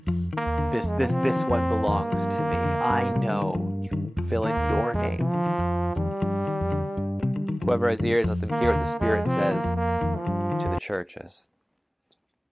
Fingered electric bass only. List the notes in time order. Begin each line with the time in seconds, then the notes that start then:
0.07 F2
0.46 D#2
0.84 F2
1.09 F3
1.49 F2
1.88 F2
2.13 G2
2.52 F2
2.90 G2
3.15 G3
3.54 G2
3.91 G2
4.17 F2
4.56 D#2
4.94 F2
5.19 F3
5.58 F2
5.96 F2
6.22 G2
6.61 F2
6.97 G2
7.23 G3
7.63 G2
7.99 G2
8.24 F2
8.63 D#2
9.01 F2
9.26 F3
9.65 F2
10.02 F2
10.27 G2
10.66 F2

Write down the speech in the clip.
This, this, this one belongs to me. I know. Fill in your name. Whoever has ears, let them hear what the Spirit says to the churches.